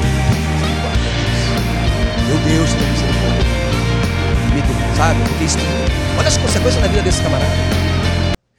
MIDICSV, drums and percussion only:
0, 0, Header, 1, 2, 480
1, 0, Start_track
1, 0, Key_signature, -2, "major"
1, 0, Tempo, 616016
1, 740, Time_signature, 4, 2, 24, 8
1, 6503, End_track
2, 0, Start_track
2, 0, Title_t, "Drums"
2, 16, Note_on_c, 9, 46, 73
2, 94, Note_off_c, 9, 46, 0
2, 251, Note_on_c, 9, 38, 101
2, 251, Note_on_c, 9, 46, 80
2, 255, Note_on_c, 9, 54, 94
2, 329, Note_off_c, 9, 38, 0
2, 329, Note_off_c, 9, 46, 0
2, 333, Note_off_c, 9, 54, 0
2, 495, Note_on_c, 9, 38, 35
2, 495, Note_on_c, 9, 46, 65
2, 573, Note_off_c, 9, 38, 0
2, 573, Note_off_c, 9, 46, 0
2, 738, Note_on_c, 9, 36, 124
2, 738, Note_on_c, 9, 49, 106
2, 816, Note_off_c, 9, 36, 0
2, 816, Note_off_c, 9, 49, 0
2, 984, Note_on_c, 9, 46, 64
2, 1062, Note_off_c, 9, 46, 0
2, 1226, Note_on_c, 9, 54, 89
2, 1227, Note_on_c, 9, 38, 124
2, 1227, Note_on_c, 9, 46, 84
2, 1304, Note_off_c, 9, 54, 0
2, 1305, Note_off_c, 9, 38, 0
2, 1305, Note_off_c, 9, 46, 0
2, 1459, Note_on_c, 9, 36, 85
2, 1463, Note_on_c, 9, 46, 64
2, 1537, Note_off_c, 9, 36, 0
2, 1541, Note_off_c, 9, 46, 0
2, 1580, Note_on_c, 9, 36, 93
2, 1658, Note_off_c, 9, 36, 0
2, 1701, Note_on_c, 9, 36, 97
2, 1705, Note_on_c, 9, 46, 75
2, 1779, Note_off_c, 9, 36, 0
2, 1783, Note_off_c, 9, 46, 0
2, 1946, Note_on_c, 9, 46, 66
2, 2024, Note_off_c, 9, 46, 0
2, 2183, Note_on_c, 9, 38, 111
2, 2183, Note_on_c, 9, 46, 79
2, 2191, Note_on_c, 9, 54, 91
2, 2261, Note_off_c, 9, 38, 0
2, 2261, Note_off_c, 9, 46, 0
2, 2269, Note_off_c, 9, 54, 0
2, 2433, Note_on_c, 9, 38, 33
2, 2433, Note_on_c, 9, 46, 57
2, 2510, Note_off_c, 9, 38, 0
2, 2510, Note_off_c, 9, 46, 0
2, 2660, Note_on_c, 9, 36, 111
2, 2663, Note_on_c, 9, 46, 95
2, 2738, Note_off_c, 9, 36, 0
2, 2741, Note_off_c, 9, 46, 0
2, 2904, Note_on_c, 9, 46, 63
2, 2982, Note_off_c, 9, 46, 0
2, 3142, Note_on_c, 9, 38, 107
2, 3142, Note_on_c, 9, 46, 84
2, 3147, Note_on_c, 9, 54, 80
2, 3220, Note_off_c, 9, 38, 0
2, 3220, Note_off_c, 9, 46, 0
2, 3225, Note_off_c, 9, 54, 0
2, 3380, Note_on_c, 9, 36, 82
2, 3386, Note_on_c, 9, 46, 72
2, 3457, Note_off_c, 9, 36, 0
2, 3464, Note_off_c, 9, 46, 0
2, 3499, Note_on_c, 9, 36, 90
2, 3577, Note_off_c, 9, 36, 0
2, 3619, Note_on_c, 9, 36, 103
2, 3622, Note_on_c, 9, 46, 90
2, 3696, Note_off_c, 9, 36, 0
2, 3700, Note_off_c, 9, 46, 0
2, 3862, Note_on_c, 9, 46, 69
2, 3940, Note_off_c, 9, 46, 0
2, 4097, Note_on_c, 9, 38, 115
2, 4097, Note_on_c, 9, 46, 87
2, 4104, Note_on_c, 9, 54, 93
2, 4175, Note_off_c, 9, 38, 0
2, 4175, Note_off_c, 9, 46, 0
2, 4182, Note_off_c, 9, 54, 0
2, 4342, Note_on_c, 9, 38, 35
2, 4342, Note_on_c, 9, 46, 62
2, 4420, Note_off_c, 9, 38, 0
2, 4420, Note_off_c, 9, 46, 0
2, 4575, Note_on_c, 9, 36, 121
2, 4577, Note_on_c, 9, 46, 87
2, 4653, Note_off_c, 9, 36, 0
2, 4655, Note_off_c, 9, 46, 0
2, 4819, Note_on_c, 9, 46, 62
2, 4897, Note_off_c, 9, 46, 0
2, 5054, Note_on_c, 9, 38, 113
2, 5054, Note_on_c, 9, 46, 83
2, 5065, Note_on_c, 9, 54, 91
2, 5132, Note_off_c, 9, 38, 0
2, 5132, Note_off_c, 9, 46, 0
2, 5143, Note_off_c, 9, 54, 0
2, 5296, Note_on_c, 9, 36, 89
2, 5296, Note_on_c, 9, 46, 67
2, 5373, Note_off_c, 9, 36, 0
2, 5374, Note_off_c, 9, 46, 0
2, 5415, Note_on_c, 9, 36, 92
2, 5493, Note_off_c, 9, 36, 0
2, 5535, Note_on_c, 9, 36, 96
2, 5536, Note_on_c, 9, 46, 82
2, 5613, Note_off_c, 9, 36, 0
2, 5614, Note_off_c, 9, 46, 0
2, 5773, Note_on_c, 9, 46, 69
2, 5851, Note_off_c, 9, 46, 0
2, 6013, Note_on_c, 9, 38, 110
2, 6013, Note_on_c, 9, 46, 80
2, 6018, Note_on_c, 9, 54, 85
2, 6091, Note_off_c, 9, 38, 0
2, 6091, Note_off_c, 9, 46, 0
2, 6096, Note_off_c, 9, 54, 0
2, 6257, Note_on_c, 9, 38, 32
2, 6257, Note_on_c, 9, 46, 60
2, 6335, Note_off_c, 9, 38, 0
2, 6335, Note_off_c, 9, 46, 0
2, 6503, End_track
0, 0, End_of_file